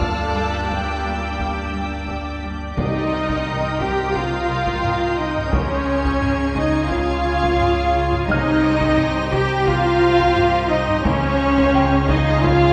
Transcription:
Already playing: D2 D4 D5 D6 E6 F6
0.00 G1 G2 A#3 G4 A4 G5 A5, taiko
0.07 F#6
0.35 G2 A4 A5
0.67 G2 G4 G5, taiko
1.04 G2
1.38 G2, taiko
1.73 G3
2.08 G3, taiko
2.44 G3
2.75 C2 C3 D#4 A#4 D#5 G5 C6, taiko
3.12 C3 D#5
3.29 taiko
3.46 C3 G6, taiko low-mid
3.79 C3 G4 G5, taiko
4.14 C3 F4 F5, taiko
4.50 C3
4.67 taiko
4.84 C3, taiko low-mid
5.16 C3 D#4 D#5
5.36 taiko low-mid
5.51 C#2 C#3 C#4 G#4 C#5, taiko
5.55 G#5
5.87 C#3
6.05 taiko
6.22 C#3, taiko low-mid
6.55 C#3 D#4 D#5, taiko
6.80 G#6
6.89 C#3 F4 F5, taiko
7.25 C#3
7.42 taiko
7.60 C#3, taiko low-mid
7.95 C#3
8.12 taiko low-mid
8.28 C2 C3 D#4 G4 C5 D#5 A#5 C6 F6 G6, taiko
8.64 C3
8.81 taiko
8.98 C3, taiko low-mid
9.32 C3 G4 G5, taiko
9.67 C3 F4 F5, taiko
10.01 C3
10.20 taiko
10.36 C3, taiko low-mid
10.69 C3 D#4 D#5
10.88 taiko low-mid
11.04 C#2 C#3 C#4 G#4 C#5 F5, taiko
11.40 C#3
11.57 taiko
11.74 C#3 G5, taiko low-mid
12.07 C#3 D#4 D#5, taiko
12.42 C#3 F4 F5, taiko

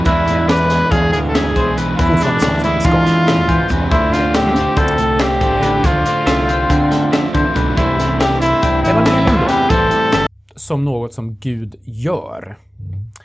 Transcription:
0.05 E2 E3 G#3 B3 D4 E4 G#4 B4, kick, closed hi-hat
0.27 G#3 B3 D4 G#4, closed hi-hat
0.48 E3 B3 D4 G#4 B4 D5, snare, closed hi-hat
0.69 G#3 B3 D4 G#4 B4, snare, closed hi-hat
0.91 E2 D4 G#4 F5, kick, closed hi-hat
1.13 D2 E3 G#4, closed hi-hat
1.29 A4
1.34 E3 G#3 B3 D4 G#4 E5, snare, closed hi-hat
1.55 B1 E3 B3 D4 G#4 C5, kick, closed hi-hat
1.77 E2 E3 B3 D4 G#4 B4, closed hi-hat
1.95 E2 E3 F4 B4, kick, closed hi-hat
1.99 B3 D4 E4 G#4
2.20 G#3 B3 D4 G#4, snare, closed hi-hat
2.41 D2 E3 B3 D4 G#4 D5, snare, closed hi-hat
2.62 G#3 B3 D4 E4 G#4 B4, closed hi-hat
2.85 E3 D4 F4 F5, kick, snare, closed hi-hat
3.06 E3, snare, closed hi-hat
3.27 A2 E3 B3 D4 G#4 E5, snare, closed hi-hat
3.48 B2 E3 B3 D4 G#4 C5, kick, closed hi-hat
3.69 E2 C3 E3 B3 D4 G#4 B4, kick, closed hi-hat
3.90 D2 D3 A3 D4 E4 F4 C5, kick, closed hi-hat
4.11 A3 C4 D4 F4, snare, closed hi-hat
4.32 D3 A3 D4 F4 G4 E5, snare, closed hi-hat
4.54 A3 C4 D4 F4 C5, closed hi-hat
4.77 D2 A4 G5, kick, closed hi-hat
4.98 C2 A3, closed hi-hat
5.18 D3 A3 C4 D4 F4 G4 E5, snare, closed hi-hat
5.40 A1 A3 D4 F4 C5, kick, closed hi-hat
5.62 D3 A3 D4 F4 B4, closed hi-hat
5.83 D2 D3 A3 D4 F4 C5, kick, closed hi-hat
6.05 A3 C4 D4 F4, closed hi-hat
6.26 C2 D3 A3 D4 F4 E5, snare, closed hi-hat
6.47 A3 C4 D4 F4 C5, closed hi-hat
6.70 D3 C4 G5, kick, closed hi-hat
6.91 A3, snare, closed hi-hat
7.11 D3 F3 A3 D4 F4 E5, snare, closed hi-hat
7.33 D3 E3 A3 D4 F4 C5, kick, closed hi-hat
7.55 B1 D3 A3 D4 F4 B4, kick, closed hi-hat
7.76 C2 C3 E3 G3 A3 C4 D4 E4 C5, kick, closed hi-hat
7.97 G3 A3 C4 E4, snare, closed hi-hat
8.19 C3 E3 G3 C4 E4 G4 E5, snare, closed hi-hat
8.41 G3 A3 C4 E4 C5, closed hi-hat
8.63 C2 D4 G5, kick, closed hi-hat
8.83 A1 E3 E4, closed hi-hat
9.05 E3 G3 C4 E4 E5, snare, closed hi-hat
9.18 A3
9.26 E2 E3 G3 C4 E4 C5, kick, snare, closed hi-hat
9.37 F4
9.47 C3 E3 G3 C4 G4 B4, snare, closed hi-hat
9.52 E4
9.69 A1 A2 E3 G3 A3 C4 E4 A4 C5, kick, closed hi-hat
9.73 C4 G4
9.91 G3 A3 C4 E4, closed hi-hat
10.12 G1 A2 E3 A3 C4 E4 E5, snare, closed hi-hat

